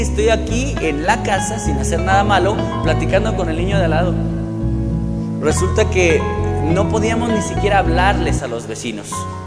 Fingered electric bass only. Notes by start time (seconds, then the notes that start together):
Already playing: C#2
0.49 A1
1.66 C#2
2.84 A1
3.13 A1
3.58 A1
3.72 A1
4.62 B1
5.50 E1
6.38 F#1
7.55 A1
7.85 B1
8.29 B1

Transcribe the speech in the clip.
Estoy aquí en la casa sin hacer nada malo, platicando con el niño de al lado. Resulta que no podíamos ni siquiera hablarles a los vecinos.